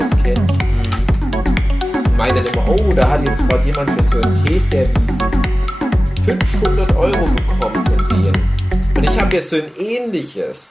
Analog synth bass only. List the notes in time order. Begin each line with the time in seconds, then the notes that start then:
0.36 F#2
0.97 F#1
1.09 F#1
1.46 F#1
2.18 F#1
2.29 F#2
2.67 E1
2.78 C#2
2.91 F#1
3.02 F#1
3.39 F#1
4.23 F#2
4.84 F#1
4.96 F#1
5.33 F#1
6.05 F#1
6.17 F#2
6.41 F#1
6.65 F#1
6.89 F#1
7.26 F#1
8.10 F#2
8.71 F#1
8.83 F#1
9.20 F#1